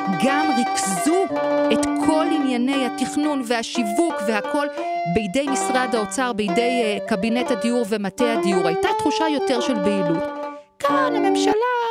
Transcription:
Already playing: D3 G5
0.05 G4
0.13 G4
0.22 G4
0.28 G4
0.35 G4
0.43 G4
0.50 G4
0.66 G4
0.74 G4
0.83 G4
0.91 G4
0.96 G4 F5
1.06 G4
1.12 G4
1.20 G4
1.29 D3 D5
1.36 D4
1.44 D4
1.50 D4
1.58 D4
1.64 D4
1.73 D4
1.79 D4 F5
1.87 D4
2.00 G4 G5
2.12 G4
2.20 G4
2.26 G4
2.34 G4
2.40 G4
2.71 G4 G5
3.23 G4
3.75 F4 F5
4.10 D4 D5
4.30 C5
4.44 D4 D5
4.77 F4
4.81 F5
5.46 G3 G4 G5
5.54 G4
5.61 G4
5.68 G4
5.75 G4
5.83 G4
5.96 G4
6.47 F4 F5
6.83 D5
6.91 F5
6.98 D5
7.06 F5
7.14 D5
7.21 F5
7.29 D5
7.37 F4 F5
7.46 D4 D5
8.18 D4 D5
8.35 F4 F5
8.52 G4 G5
8.86 A4 A5
9.37 G4 G5
9.53 D4 D5
9.62 D4
9.69 D4
9.75 D4
9.84 D4
9.90 D4
9.98 D4
10.06 D4
10.14 D4
10.21 D4
10.28 D4
10.36 D4
10.43 D4
10.88 D3 D4 D5
11.07 F4 F5
11.25 G4 G5

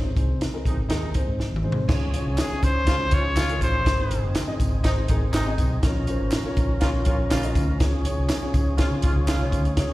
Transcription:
Already playing: G#1
0.03 muted conga
0.15 C2 C4 D#4 G#4 C5, kick, closed hi-hat, high conga
0.41 snare, closed hi-hat, high conga
0.52 C4 D#4 G#4 A#4, high conga
0.65 A#1 C3 G#3 D#4, kick, closed hi-hat, low conga
0.77 G#1
0.89 D#2 C3 G#3 C4 D#4 G#4 A#4, snare, closed hi-hat, muted conga
1.02 muted conga
1.14 C4 D#4 G#4 C5, muted fingered electric bass stroke, kick, closed hi-hat, high conga
1.27 G#2
1.39 muted fingered electric bass stroke, snare, high conga
1.51 G#1, muted conga
1.56 mid tom
1.63 G#2 C4 D#4 G#4 C5, high conga
1.72 floor tom
1.88 C#2 F3 C#4 F4 G#4 C#5, kick, snare, crash, tambourine, low conga
2.13 C#4 F4 G#4 C#5, closed hi-hat, tambourine, high conga
2.26 C2
2.38 G#4, snare, clap, closed hi-hat, tambourine, muted conga, high conga
2.49 C#4 F4 G#4 C#5, muted fingered electric bass stroke, high conga
2.63 C#2 C5, kick, closed hi-hat, tambourine, low conga
2.87 C#2 C#3 G#3 C#4 F4 G#4 C#5, kick, snare, closed hi-hat
3.00 muted conga
3.11 C#2 C#3 G#3 C#4 F4 G#4 C#5, kick, closed hi-hat, tambourine, high conga
3.36 C#2 C#3 G#3 F4, snare, clap, closed hi-hat, tambourine, muted conga, high conga
3.49 C#4 F4 G#4 A#4, closed hi-hat
3.61 A1 C5, kick, closed hi-hat, tambourine, high conga, low conga
3.86 G#1 D#3 C4 D#4 G#4 C5, kick, snare, closed hi-hat, tambourine, muted conga, low conga
4.11 C4 D#4 G#4 C5, closed hi-hat, tambourine, high conga
4.23 F#1
4.35 snare, clap, closed hi-hat, tambourine, muted conga, high conga
4.46 C4 D#4 G#4 D#5, muted fingered electric bass stroke, high conga
4.60 G#1, kick, closed hi-hat, tambourine, low conga
4.84 G#1 C3 G#3 C4 D#4 G#4 C5, kick, snare, closed hi-hat, tambourine, muted conga
4.97 muted conga
5.08 G#1 C3 G#3 C4 D#4 G#4 A#4, kick, closed hi-hat, tambourine, high conga
5.33 G#1 C3 G#3 D#4, snare, clap, closed hi-hat, tambourine, muted conga, high conga
5.46 C4 D#4 G#4 D#5, muted conga
5.58 B1, kick, closed hi-hat, tambourine, high conga, low conga
5.82 A#1 F3 C#4 F4 A#4 C#5, kick, snare, closed hi-hat, tambourine, muted conga, low conga
6.07 C#4 F4 A#4 C5, closed hi-hat, tambourine, high conga
6.20 G#1
6.32 snare, clap, closed hi-hat, tambourine, muted conga, high conga
6.44 C#4 F4 A#4 C#5, muted fingered electric bass stroke, high conga
6.57 A#1, kick, closed hi-hat, tambourine, low conga
6.80 A#1 C#3 A#3 C#4 F4 A#4 C#5, kick, snare, closed hi-hat
6.94 muted conga
7.04 A#1 C#3 A#3 C#4 F4 A#4 C#5, kick, closed hi-hat, high conga
7.29 A#1 C#3 A#3 F4, snare, clap, closed hi-hat, tambourine, high conga
7.43 C#4 F4 A#4 D#5, closed hi-hat
7.55 D2, kick, closed hi-hat, tambourine, high conga, low conga
7.80 C#2 C#4 F4 G#4 C#5, kick, snare, closed hi-hat, tambourine, low conga
8.05 C#4 F4 G#4 C#5, closed hi-hat, tambourine, high conga
8.18 C2
8.29 snare, clap, closed hi-hat, tambourine, muted conga, high conga
8.41 C#4 F4 G#4 C#5, muted fingered electric bass stroke, high conga
8.54 C#2, kick, closed hi-hat, tambourine, low conga
8.77 C#3 G#3 C#4 F4 G#4 C#5, kick, snare, closed hi-hat, tambourine, muted conga
8.91 C#3, muted conga
9.02 C#2 C#3 G#3 C#4 F4 G#4 C#5, kick, closed hi-hat, high conga
9.16 C#2
9.27 C#3 G#3 F4, snare, clap, closed hi-hat, tambourine, muted conga, high conga
9.39 C2 C#4 F4 G#4 C#5, muted conga
9.52 D2, kick, closed hi-hat, tambourine, high conga, low conga
9.65 closed hi-hat
9.77 C#2 C#4 F4 G#4 C#5, kick, snare, closed hi-hat, tambourine, low conga
9.89 muted conga

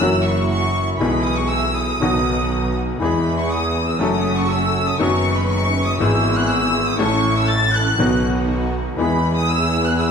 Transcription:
Already playing: E6
0.00 F#1 F#2 E3 F#3 A#3 C#4 E4 F#4
0.24 C#6
0.49 C#6
0.98 B1 B2 E3 G#3 B3 E4 G#4 B5
1.03 G#4
1.24 D#6
1.36 C#6
1.49 E6
1.74 D#6
1.99 B1 B2 D#3 F#3 B3 D#4 F#4
2.99 E2 E3 G#3 B3 E4 G#4 B5
3.04 G#4
3.40 C#6
3.51 D#6
3.88 E6
3.99 F#1 F#2 F#3 A3 C#4 F#4 A4 D#6
4.37 C#6
4.50 E6
4.88 D#6
4.98 F#1 F#2 D#3 F#3 B3 C#4 D#4 B4 C#6
5.03 F#4
5.37 B5
5.49 C#6
5.86 D#6
5.99 G#1 G#2 E3 G#3 B3 E4 G#4 E6
6.36 F#6
6.49 E6
6.88 D#6
6.97 A1 A2 E3 A3 C#4 E4 A4 C#6
7.38 E6
7.49 A6
7.75 F#6
7.98 B1 B2 D#3 F#3 B3 D#4 F#4
8.02 F#4
8.97 E2 E3 G#3 B3 E4 G#4 B5
9.37 D#6
9.49 E6
9.87 F#6
9.99 E6

